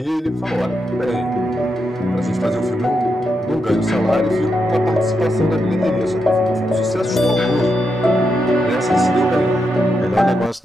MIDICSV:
0, 0, Header, 1, 6, 480
1, 0, Start_track
1, 0, Key_signature, 2, "minor"
1, 0, Tempo, 875912
1, 139, Time_signature, 4, 2, 24, 8
1, 1096, Tempo, 840336
1, 2536, Tempo, 879765
1, 4456, Tempo, 851064
1, 5822, End_track
2, 0, Start_track
2, 0, Title_t, "Felt piano"
2, 0, Program_c, 0, 0
2, 137, Note_on_c, 0, 35, 28
2, 238, Control_c, 0, 64, 127
2, 260, Note_on_c, 0, 54, 23
2, 384, Note_on_c, 0, 74, 23
2, 455, Note_off_c, 0, 54, 0
2, 504, Note_on_c, 0, 66, 25
2, 576, Note_off_c, 0, 74, 0
2, 626, Note_on_c, 0, 78, 25
2, 694, Note_off_c, 0, 66, 0
2, 743, Note_on_c, 0, 66, 26
2, 814, Note_off_c, 0, 78, 0
2, 861, Note_on_c, 0, 74, 23
2, 931, Note_off_c, 0, 66, 0
2, 977, Note_on_c, 0, 66, 24
2, 1049, Note_off_c, 0, 74, 0
2, 1073, Note_off_c, 0, 35, 0
2, 1096, Note_on_c, 0, 42, 28
2, 1169, Note_off_c, 0, 66, 0
2, 1219, Note_on_c, 0, 54, 25
2, 1291, Note_off_c, 0, 42, 0
2, 1337, Note_on_c, 0, 74, 28
2, 1413, Note_off_c, 0, 54, 0
2, 1455, Note_on_c, 0, 66, 28
2, 1531, Note_off_c, 0, 74, 0
2, 1576, Note_on_c, 0, 78, 31
2, 1649, Note_off_c, 0, 66, 0
2, 1694, Note_on_c, 0, 66, 31
2, 1769, Note_off_c, 0, 78, 0
2, 1816, Note_on_c, 0, 74, 30
2, 1887, Note_off_c, 0, 66, 0
2, 1940, Note_on_c, 0, 66, 29
2, 2006, Note_off_c, 0, 74, 0
2, 2057, Note_off_c, 0, 66, 0
2, 2059, Note_on_c, 0, 33, 43
2, 2065, Control_c, 0, 64, 0
2, 2154, Control_c, 0, 64, 127
2, 2174, Note_on_c, 0, 54, 31
2, 2289, Note_on_c, 0, 73, 34
2, 2366, Note_off_c, 0, 54, 0
2, 2411, Note_on_c, 0, 66, 36
2, 2485, Note_off_c, 0, 73, 0
2, 2537, Note_on_c, 0, 78, 35
2, 2605, Note_off_c, 0, 66, 0
2, 2653, Note_on_c, 0, 66, 34
2, 2725, Note_off_c, 0, 78, 0
2, 2777, Note_on_c, 0, 73, 33
2, 2842, Note_off_c, 0, 66, 0
2, 2896, Note_on_c, 0, 66, 31
2, 2963, Note_off_c, 0, 73, 0
2, 2988, Note_off_c, 0, 33, 0
2, 3010, Note_on_c, 0, 33, 36
2, 3081, Note_off_c, 0, 66, 0
2, 3128, Note_on_c, 0, 54, 29
2, 3248, Note_on_c, 0, 73, 30
2, 3318, Note_off_c, 0, 54, 0
2, 3364, Note_on_c, 0, 66, 29
2, 3440, Note_off_c, 0, 73, 0
2, 3485, Note_on_c, 0, 73, 45
2, 3487, Note_on_c, 0, 78, 30
2, 3560, Note_off_c, 0, 66, 0
2, 3609, Note_on_c, 0, 66, 27
2, 3685, Note_off_c, 0, 78, 0
2, 3723, Note_off_c, 0, 73, 0
2, 3732, Note_on_c, 0, 73, 25
2, 3809, Note_off_c, 0, 66, 0
2, 3853, Note_on_c, 0, 66, 24
2, 3930, Note_off_c, 0, 73, 0
2, 3960, Note_off_c, 0, 33, 0
2, 3972, Note_on_c, 0, 35, 34
2, 3977, Note_off_c, 0, 66, 0
2, 3978, Note_on_c, 0, 74, 42
2, 3991, Control_c, 0, 64, 0
2, 4078, Control_c, 0, 64, 127
2, 4206, Note_off_c, 0, 35, 0
2, 4210, Note_off_c, 0, 74, 0
2, 4215, Note_on_c, 0, 66, 25
2, 4218, Note_on_c, 0, 74, 26
2, 4432, Note_off_c, 0, 66, 0
2, 4434, Note_off_c, 0, 74, 0
2, 4453, Note_on_c, 0, 76, 46
2, 4457, Note_on_c, 0, 54, 26
2, 4459, Note_on_c, 0, 66, 23
2, 4461, Note_on_c, 0, 74, 27
2, 4677, Note_off_c, 0, 54, 0
2, 4679, Note_off_c, 0, 66, 0
2, 4679, Note_off_c, 0, 74, 0
2, 4702, Note_on_c, 0, 66, 24
2, 4706, Note_on_c, 0, 74, 26
2, 4917, Note_off_c, 0, 76, 0
2, 4920, Note_off_c, 0, 66, 0
2, 4922, Note_off_c, 0, 74, 0
2, 4941, Note_on_c, 0, 78, 46
2, 4942, Note_on_c, 0, 42, 32
2, 5174, Note_off_c, 0, 42, 0
2, 5182, Note_on_c, 0, 66, 26
2, 5185, Note_on_c, 0, 74, 29
2, 5398, Note_off_c, 0, 66, 0
2, 5400, Note_off_c, 0, 74, 0
2, 5421, Note_on_c, 0, 54, 27
2, 5422, Note_on_c, 0, 66, 26
2, 5427, Note_on_c, 0, 74, 30
2, 5635, Note_off_c, 0, 78, 0
2, 5636, Note_off_c, 0, 54, 0
2, 5636, Note_off_c, 0, 66, 0
2, 5638, Note_off_c, 0, 74, 0
2, 5658, Note_on_c, 0, 54, 26
2, 5658, Note_on_c, 0, 79, 50
2, 5661, Note_on_c, 0, 74, 28
2, 5822, Note_off_c, 0, 54, 0
2, 5822, Note_off_c, 0, 74, 0
2, 5822, Note_off_c, 0, 79, 0
2, 5822, End_track
3, 0, Start_track
3, 0, Title_t, "Viola section"
3, 0, Program_c, 1, 48
3, 3981, Note_on_c, 1, 54, 38
3, 3984, Note_on_c, 1, 62, 39
3, 5822, Note_off_c, 1, 54, 0
3, 5822, Note_off_c, 1, 62, 0
3, 5822, End_track
4, 0, Start_track
4, 0, Title_t, "Harp"
4, 0, Program_c, 2, 46
4, 3888, Note_on_c, 2, 47, 29
4, 3912, Note_on_c, 2, 62, 25
4, 3936, Note_on_c, 2, 54, 23
4, 3961, Note_on_c, 2, 71, 25
4, 5797, Note_on_c, 2, 45, 33
4, 5822, Note_off_c, 2, 45, 0
4, 5822, Note_off_c, 2, 47, 0
4, 5822, Note_off_c, 2, 54, 0
4, 5822, Note_off_c, 2, 62, 0
4, 5822, Note_off_c, 2, 71, 0
4, 5822, End_track
5, 0, Start_track
5, 0, Title_t, "Cello section"
5, 0, Program_c, 3, 48
5, 135, Note_on_c, 3, 47, 31
5, 2030, Note_off_c, 3, 47, 0
5, 2052, Note_on_c, 3, 45, 44
5, 3846, Note_off_c, 3, 45, 0
5, 3982, Note_on_c, 3, 47, 37
5, 5822, Note_off_c, 3, 47, 0
5, 5822, End_track
6, 0, Start_track
6, 0, Title_t, "Drums"
6, 3979, Note_on_c, 9, 81, 27
6, 4034, Note_off_c, 9, 81, 0
6, 5822, End_track
0, 0, End_of_file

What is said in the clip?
ele falou, olha, tudo bem. Uhum. Para a gente fazer o filme eu não ganho salário e fico com uma participação na bilheteria. Só que o filme foi um sucesso estrondoso. Nessa ele se deu bem, né? Melhor negócio